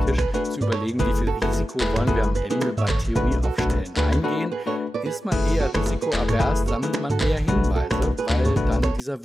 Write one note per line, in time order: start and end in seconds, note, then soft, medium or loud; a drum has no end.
0.00 0.26 B1 loud
0.00 0.12 A3 medium
0.00 0.13 D4 medium
0.00 0.13 F#4 medium
0.00 0.13 B4 medium
0.07 shaker soft
0.18 0.29 G#4 medium
0.18 0.28 B4 medium
0.18 finger snap medium
0.18 kick medium
0.18 cross-stick medium
0.18 shaker medium
0.34 0.53 A3 medium
0.34 0.53 D4 medium
0.34 0.53 F#4 medium
0.34 0.42 G#4 medium
0.34 0.53 B4 medium
0.34 0.41 B4 medium
0.34 shaker medium
0.45 shaker medium
0.61 0.69 B4 medium
0.61 0.68 D5 medium
0.61 mid tom loud
0.61 shaker medium
0.72 0.83 A4 medium
0.72 0.83 C#5 medium
0.72 finger snap medium
0.72 cross-stick loud
0.88 shaker medium
0.99 1.34 F#1 loud
0.99 1.21 A3 medium
0.99 1.21 E4 medium
0.99 1.21 G#4 medium
0.99 1.10 G#4 medium
0.99 1.21 B4 loud
0.99 1.10 B4 medium
0.99 kick loud
0.99 low conga medium
0.99 shaker medium
1.15 shaker medium
1.27 1.37 F#4 medium
1.27 1.37 A4 medium
1.27 low bongo medium
1.42 1.64 F#1 loud
1.42 1.61 A3 medium
1.42 1.61 E4 medium
1.42 1.50 F#4 medium
1.42 1.61 G#4 medium
1.42 1.50 A4 medium
1.42 1.61 B4 medium
1.42 finger snap medium
1.42 cross-stick loud
1.42 shaker medium
1.53 high bongo medium
1.53 shaker medium
1.69 shaker medium
1.80 2.02 E1 loud
1.80 2.02 A3 medium
1.80 2.02 E4 medium
1.80 2.02 G#4 medium
1.80 1.91 G#4 medium
1.80 2.02 B4 medium
1.80 1.91 B4 medium
1.80 clap loud
1.96 finger snap medium
1.96 cross-stick medium
1.96 mid tom medium
1.96 high bongo medium
1.96 shaker medium
2.07 2.42 F#1 loud
2.07 2.29 A3 medium
2.07 2.29 E4 medium
2.07 2.18 F#4 medium
2.07 2.29 G#4 medium
2.07 2.18 A4 medium
2.07 2.29 B4 loud
2.07 kick loud
2.07 low conga medium
2.07 shaker medium
2.23 shaker soft
2.35 2.45 G#4 medium
2.35 2.45 B4 medium
2.35 shaker medium
2.50 2.69 A3 medium
2.50 2.69 E4 medium
2.50 2.70 G#4 medium
2.50 2.58 G#4 medium
2.50 2.70 B4 medium
2.50 2.58 B4 medium
2.50 low bongo medium
2.50 shaker medium
2.61 finger snap medium
2.61 cross-stick medium
2.61 high bongo medium
2.61 low bongo medium
2.61 shaker medium
2.77 2.85 C#5 medium
2.77 2.85 E5 medium
2.77 mid tom medium
2.77 shaker medium
2.88 3.11 A1 loud
2.88 2.99 A4 medium
2.88 2.99 C#5 medium
2.88 finger snap medium
2.88 kick loud
2.88 cross-stick loud
2.88 clap loud
2.88 low conga medium
3.04 shaker medium
3.15 3.51 B1 loud
3.15 3.37 A3 medium
3.15 3.37 D4 medium
3.15 3.37 F#4 medium
3.15 3.26 F#4 medium
3.15 3.37 B4 loud
3.15 3.26 B4 medium
3.15 kick loud
3.15 low conga medium
3.15 shaker medium
3.32 shaker medium
3.43 3.53 F#4 medium
3.43 3.53 A4 medium
3.43 low bongo medium
3.43 shaker medium
3.58 3.80 B1 loud
3.58 3.77 A3 medium
3.58 3.78 D4 medium
3.58 3.78 F#4 medium
3.58 3.66 F#4 medium
3.58 3.66 A4 medium
3.58 3.78 B4 medium
3.58 finger snap medium
3.58 kick medium
3.58 cross-stick loud
3.58 shaker medium
3.70 high bongo medium
3.70 shaker medium
3.85 shaker medium
3.96 4.19 D2 loud
3.96 4.18 A3 medium
3.96 4.18 D4 medium
3.96 4.18 F#4 medium
3.96 4.07 G#4 medium
3.96 4.18 B4 medium
3.96 4.07 B4 medium
3.96 clap loud
3.96 shaker medium
4.12 finger snap medium
4.12 cross-stick medium
4.12 shaker medium
4.23 4.45 A3 medium
4.23 4.45 D4 medium
4.23 4.45 F#4 medium
4.23 4.35 F#4 medium
4.23 4.34 A4 medium
4.23 4.45 B4 loud
4.52 4.62 G#4 medium
4.52 4.61 B4 medium
4.66 4.86 A3 medium
4.66 4.86 D4 medium
4.66 4.86 F#4 medium
4.66 4.75 A4 medium
4.66 4.86 B4 medium
4.66 4.74 C#5 medium
4.94 5.02 B4 medium
4.94 5.01 D5 medium
5.06 5.16 G#4 medium
5.06 5.15 B4 medium
5.32 5.67 F#1 loud
5.32 5.53 A3 medium
5.32 5.53 E4 medium
5.32 5.53 G#4 medium
5.32 5.53 B4 loud
5.32 kick loud
5.32 crash loud
5.32 low conga medium
5.32 shaker medium
5.48 shaker medium
5.60 5.70 F#4 medium
5.60 5.69 A4 medium
5.74 5.97 F#1 loud
5.74 5.94 A3 medium
5.74 5.94 E4 medium
5.74 5.94 G#4 medium
5.74 5.83 A4 medium
5.74 5.94 B4 medium
5.74 5.82 C#5 medium
5.74 finger snap medium
5.74 cross-stick loud
5.74 shaker medium
5.86 high bongo medium
5.86 shaker medium
6.02 6.10 G#4 medium
6.02 6.09 B4 medium
6.02 shaker medium
6.13 6.35 E1 medium
6.13 6.34 A3 medium
6.13 6.34 E4 medium
6.13 6.34 G#4 medium
6.13 6.34 B4 medium
6.13 clap loud
6.28 6.37 A4 medium
6.28 6.36 C#5 medium
6.28 finger snap medium
6.28 cross-stick medium
6.28 mid tom medium
6.28 shaker medium
6.40 6.75 F#1 loud
6.40 6.61 A3 medium
6.40 6.61 E4 medium
6.40 6.61 G#4 medium
6.40 6.61 B4 loud
6.40 kick loud
6.40 low conga medium
6.40 shaker medium
6.56 shaker medium
6.66 6.78 A4 medium
6.66 6.77 C#5 medium
6.66 high bongo medium
6.66 shaker medium
6.82 7.02 A3 medium
6.82 7.02 E4 medium
6.82 7.02 G#4 medium
6.82 7.02 B4 medium
6.82 low bongo medium
6.82 shaker medium
6.93 finger snap medium
6.93 cross-stick medium
6.93 high bongo medium
6.93 low bongo medium
6.93 shaker medium
7.10 7.18 F#4 medium
7.10 7.17 A4 medium
7.10 mid tom medium
7.10 shaker medium
7.21 7.43 A1 medium
7.21 7.32 G#4 medium
7.21 7.31 B4 medium
7.21 finger snap medium
7.21 kick loud
7.21 cross-stick medium
7.21 clap loud
7.21 low conga medium
7.37 shaker medium
7.48 7.83 B1 loud
7.48 7.69 A3 medium
7.48 7.69 D4 medium
7.48 7.70 F#4 medium
7.48 7.70 B4 loud
7.48 kick loud
7.48 low conga medium
7.48 shaker medium
7.64 shaker medium
7.76 7.86 F#4 medium
7.76 7.85 A4 medium
7.90 8.13 B1 loud
7.90 8.10 A3 medium
7.90 8.10 D4 medium
7.90 8.10 F#4 medium
7.90 7.99 A4 medium
7.90 8.10 B4 medium
7.90 7.98 C#5 medium
7.90 finger snap medium
7.90 kick medium
7.90 cross-stick loud
7.90 shaker medium
8.02 high bongo medium
8.02 shaker medium
8.18 8.26 G#4 medium
8.18 8.25 B4 medium
8.18 shaker medium
8.29 8.51 D2 loud
8.29 8.50 A3 medium
8.29 8.51 D4 medium
8.29 8.51 F#4 medium
8.29 8.51 B4 medium
8.29 clap loud
8.45 8.53 A4 medium
8.45 8.52 C#5 medium
8.45 mid tom medium
8.45 shaker medium
8.56 8.91 B1 loud
8.56 8.77 A3 medium
8.56 8.78 D4 medium
8.56 8.78 F#4 medium
8.56 8.78 B4 loud
8.56 kick loud
8.56 low conga medium
8.56 shaker medium
8.72 shaker soft
8.82 8.94 A4 medium
8.82 8.93 C#5 medium
8.82 finger snap medium
8.82 kick medium
8.82 cross-stick loud
8.82 high bongo medium
8.82 shaker medium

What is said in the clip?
Tisch zu überlegen, wie viel Risiko wollen wir am Ende bei Theorieaufstellen eingehen. Ist man eher risikoavers, sammelt man mehr Hinweise, weil dann dieser